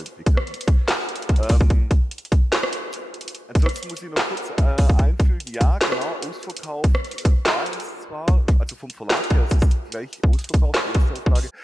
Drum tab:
HH |x-----------x-----------x---x---x---x-----------x-----------x---x---x---x---x---x---o-----------|x-----------x-----------x---x---x---x-----------x-----------x-----------x-----------x---x---x---|x-----------x---x---x---x---x---x---x-----------x-----------x-----------x-----------o-----------|x-----------x-----------x---x---x---x-----------x-----------x-----------x-----------x---x---x---|
CP |------------------------------------------------x-----------------------------------------------|------------------------------------------------x-----------------------------------------------|------------------------------------------------x-----------------------------------------------|------------------------------------------------x-----------------------------------------------|
SD |------------------r-----------------------------o-----------------------------------------------|------------------------------------------------o-----r-----------------------------------------|------------------r-----------------------------o-----------------------------------------------|------------------------------------------------o-----r-----------------------------------------|
BD |------------o-----------------------o-----------------------------------o-----------o-----o-----|o-----------o-----------------------o-----------------------------------------------------------|------------o-----------------------------------------------------------o-----------o-----o-----|o-----------o-----------------------o-----------------------------------------------------------|

HH |x-----------x-----------x---x---x---x-----------x-----------x---x---x---------------------------|x-----------x-----------x-----------x-----------x---x---x---x-----------x-----------x-----------|x-----------x-----------x--x--x--x--x-----------x-----------x-----------x-----------o-----------|
CP |------------------------------------------------x-----------------------------------------------|------------------------------------------------x-----------------------------------------------|------------------------------------------------x-----------------------------------------------|
SD |------------------r-----------------------------o-----------------------------------------------|------------------------------------------------o-----------------------------------------------|------------------------------------------------o-----------------------------------------------|
BD |------------o-----------------------o-----------------------------------------------------------|o-----------o-----------------------------------------------o-----------o-----o-----------------|------------------o-----------------o-----------------------o-----------------o-----------------|